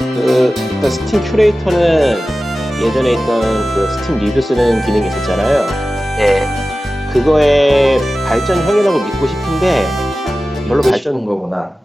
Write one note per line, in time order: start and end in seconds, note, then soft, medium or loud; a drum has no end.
0.00 0.48 C3 medium
0.00 0.14 G3 medium
0.00 1.12 G3 medium
0.00 0.54 C4 loud
0.00 1.12 C4 medium
0.00 0.15 C4 medium
0.00 1.11 E4 medium
0.00 0.15 E4 medium
0.00 1.12 G4 medium
0.00 0.14 G4 medium
0.14 0.29 G4 medium
0.14 tambourine soft
0.18 0.29 C4 soft
0.18 0.30 E4 medium
0.27 0.56 G3 medium
0.27 0.85 C4 loud
0.27 0.57 C4 medium
0.27 0.85 E4 medium
0.27 0.85 G4 medium
0.27 0.86 C5 medium
0.27 0.55 F5 medium
0.27 tambourine medium
0.31 0.57 E4 medium
0.31 0.58 G4 medium
0.42 tambourine soft
0.56 0.70 A2 medium
0.56 1.00 C3 medium
0.56 1.00 G3 medium
0.56 1.00 C4 medium
0.56 1.00 E4 medium
0.56 0.99 G4 loud
0.56 0.83 G5 medium
0.56 tambourine medium
0.70 0.84 G2 medium
0.70 tambourine soft
0.83 0.99 E2 medium
0.83 1.12 C6 medium
0.83 tambourine medium
0.98 1.13 D2 medium
0.98 1.15 E4 medium
0.98 1.14 G4 medium
0.98 tambourine soft
1.03 1.14 C4 soft
1.12 2.10 D2 medium
1.12 1.42 D3 medium
1.12 1.40 F3 medium
1.12 3.40 A3 medium
1.12 1.41 D4 loud
1.12 3.41 D4 medium
1.12 1.51 F4 medium
1.12 1.42 F4 medium
1.12 3.41 F4 medium
1.12 1.52 A4 medium
1.12 3.41 A4 medium
1.12 1.43 A4 medium
1.12 1.52 D5 loud
1.42 1.69 F3 medium
1.42 1.70 D4 medium
1.42 1.70 F4 medium
1.42 1.71 A4 medium
1.69 1.99 D3 medium
1.69 1.97 F3 medium
1.69 1.99 D4 medium
1.69 2.46 F4 medium
1.69 2.00 F4 loud
1.69 2.47 A4 medium
1.69 2.00 A4 medium
1.69 2.47 B4 loud
1.99 2.13 F3 medium
1.99 2.14 D4 medium
1.99 2.15 F4 medium
1.99 2.13 A4 medium
1.99 2.16 G5 medium
2.14 2.27 D4 soft
2.14 2.28 F4 soft
2.14 2.28 A4 soft
2.14 2.29 F5 medium
2.27 3.25 D2 medium
2.27 2.53 F3 medium
2.27 2.55 D4 medium
2.27 2.56 F4 medium
2.27 2.56 A4 medium
2.27 2.44 D#5 medium
2.42 2.57 F5 medium
2.55 2.83 F3 medium
2.55 2.85 D4 medium
2.55 2.85 F4 medium
2.55 2.85 A4 medium
2.55 2.72 D#5 medium
2.71 2.87 D5 medium
2.85 3.13 D3 medium
2.85 3.11 F3 medium
2.85 3.13 D4 medium
2.85 3.13 F4 medium
2.85 3.14 A4 medium
2.85 2.98 C5 medium
3.00 3.13 D5 medium
3.12 3.27 F3 soft
3.12 3.28 D4 medium
3.12 3.32 F4 medium
3.12 3.27 F4 medium
3.12 3.33 A4 medium
3.12 3.25 A4 medium
3.12 3.43 C5 medium
3.12 3.33 E5 medium
3.26 3.42 D4 soft
3.26 3.42 F4 soft
3.26 3.41 A4 soft
3.41 4.39 C2 medium
3.41 3.70 C3 medium
3.41 3.67 G3 medium
3.41 5.68 C4 medium
3.41 3.68 C4 medium
3.41 3.80 E4 medium
3.41 5.68 E4 medium
3.41 3.69 E4 medium
3.41 5.68 G4 medium
3.41 3.80 G4 medium
3.41 3.70 G4 medium
3.41 5.68 C5 medium
3.41 3.80 C5 medium
3.41 3.97 E5 loud
3.68 3.96 G3 medium
3.68 3.97 C4 medium
3.68 3.98 E4 medium
3.68 3.98 G4 medium
3.97 4.27 C3 medium
3.97 4.25 G3 medium
3.97 4.26 C4 medium
3.97 4.75 E4 medium
3.97 4.27 E4 medium
3.97 4.76 G4 medium
3.97 4.28 G4 medium
3.97 4.76 C5 medium
4.26 4.41 G3 medium
4.26 4.42 C4 medium
4.26 4.42 E4 medium
4.26 4.40 G4 medium
4.41 4.54 C4 soft
4.41 4.54 E4 soft
4.41 4.55 G4 soft
4.54 5.53 C2 medium
4.54 4.82 G3 medium
4.54 4.83 C4 medium
4.54 4.84 E4 medium
4.54 4.85 G4 medium
4.54 4.75 A5 medium
4.73 4.88 G5 medium
4.83 5.10 G3 medium
4.83 5.12 C4 medium
4.83 5.12 E4 medium
4.83 5.13 G4 medium
4.83 4.99 A5 medium
5.01 5.15 G5 medium
5.12 5.41 C3 medium
5.12 5.39 G3 medium
5.12 5.40 C4 medium
5.12 5.40 E4 medium
5.12 5.42 G4 medium
5.12 5.29 E5 medium
5.27 5.41 D5 medium
5.40 5.55 G3 medium
5.40 5.55 C4 medium
5.40 5.61 E4 medium
5.40 5.53 E4 medium
5.40 5.61 G4 medium
5.40 5.51 G4 medium
5.40 5.61 C5 medium
5.40 5.70 E5 medium
5.53 5.68 C4 soft
5.53 5.70 E4 soft
5.53 5.69 G4 soft
5.68 6.67 G1 medium
5.68 5.98 G2 medium
5.68 5.98 D3 medium
5.68 5.95 G3 medium
5.68 5.96 B3 medium
5.68 7.68 B3 medium
5.68 6.08 D4 medium
5.68 5.97 D4 medium
5.68 7.68 D4 medium
5.68 5.98 G4 medium
5.68 6.09 G4 medium
5.68 7.68 G4 medium
5.68 7.68 B4 medium
5.68 6.09 B4 medium
5.73 7.39 G5 loud
5.96 6.26 G3 medium
5.96 6.26 B3 medium
5.96 6.26 D4 medium
5.96 6.26 G4 medium
6.26 6.55 G2 medium
6.26 6.55 D3 medium
6.26 6.53 G3 medium
6.26 6.55 B3 medium
6.26 7.04 D4 medium
6.26 6.55 D4 medium
6.26 7.04 G4 medium
6.26 6.56 G4 loud
6.26 7.04 B4 medium
6.54 6.69 G3 medium
6.54 6.70 B3 medium
6.54 6.69 D4 medium
6.54 6.68 G4 medium
6.69 6.83 G3 soft
6.69 6.84 B3 medium
6.69 6.85 D4 medium
6.69 6.84 G4 medium
6.84 7.57 G1 medium
6.84 7.12 G3 medium
6.84 7.14 B3 medium
6.84 7.14 D4 medium
6.84 7.14 G4 medium
7.14 7.41 G3 medium
7.14 7.42 B3 medium
7.14 7.42 D4 medium
7.14 7.43 G4 medium
7.41 7.70 G2 medium
7.41 7.70 D3 medium
7.41 7.68 G3 medium
7.41 7.70 B3 medium
7.41 7.70 D4 medium
7.41 7.71 G4 medium
7.68 8.66 C2 medium
7.68 7.84 G3 medium
7.68 7.84 C4 medium
7.68 10.24 C4 medium
7.68 8.37 E4 medium
7.68 7.85 E4 medium
7.68 10.24 E4 medium
7.68 8.38 G4 medium
7.68 10.24 G4 medium
7.68 7.83 G4 medium
7.68 7.88 A4 medium
7.68 8.38 C5 medium
7.68 10.24 C5 medium
7.84 7.98 C4 soft
7.84 7.98 E4 soft
7.84 7.98 G4 medium
7.84 7.99 C5 medium
7.98 8.27 C3 medium
7.98 8.26 G3 medium
7.98 8.27 C4 medium
7.98 8.27 E4 medium
7.98 8.27 G4 medium
7.98 8.18 D5 medium
8.16 8.75 E5 loud
8.27 8.53 G3 medium
8.27 8.54 C4 medium
8.27 8.55 E4 medium
8.27 8.55 G4 medium
8.55 8.83 C3 medium
8.55 8.82 G3 medium
8.55 8.84 C4 medium
8.55 9.32 E4 medium
8.55 8.84 E4 medium
8.55 8.84 G4 medium
8.55 9.32 G4 medium
8.55 9.32 D5 medium
8.74 8.85 D5 medium
8.84 8.98 G3 medium
8.84 8.98 C4 medium
8.84 8.98 E4 medium
8.84 8.96 G4 medium
8.88 9.05 C5 medium
8.98 9.10 C4 soft
8.98 9.11 E4 soft
8.98 9.12 G4 soft
9.03 9.47 A4 loud
9.11 10.09 C2 medium
9.11 9.39 G3 medium
9.11 9.40 C4 medium
9.11 9.41 E4 medium
9.11 9.41 G4 medium
9.40 9.69 G3 medium
9.40 9.70 C4 medium
9.40 9.70 E4 medium
9.40 9.71 G4 medium
9.45 10.53 G4 loud
9.70 9.98 C3 medium
9.70 9.96 G3 medium
9.70 9.98 C4 medium
9.70 9.98 E4 medium
9.70 9.99 G4 medium
9.96 10.12 G3 medium
9.96 10.12 C4 medium
9.96 10.16 E4 medium
9.96 10.13 E4 medium
9.96 10.16 G4 medium
9.96 10.17 C5 medium
10.01 10.11 G4 medium
10.12 10.27 C4 soft
10.12 10.27 E4 medium
10.12 10.26 G4 medium
10.24 10.90 D2 medium
10.24 10.54 D3 medium
10.24 10.53 F3 medium
10.24 10.90 D4 medium
10.24 10.54 D4 loud
10.24 10.63 F4 medium
10.24 10.90 F4 medium
10.24 10.55 F4 loud
10.24 10.64 A4 medium
10.24 10.90 A4 medium
10.24 10.64 D5 loud
10.24 10.90 D5 medium
10.29 10.56 A4 medium
10.55 10.83 F3 medium
10.55 10.83 D4 medium
10.55 10.84 F4 medium
10.55 10.84 A4 medium
10.83 10.90 D3 medium
10.83 10.90 F3 medium
10.83 10.90 D4 medium
10.83 10.90 F4 medium
10.83 10.90 A4 medium
10.83 10.90 C5 medium
10.83 10.90 G5 loud
10.83 tambourine medium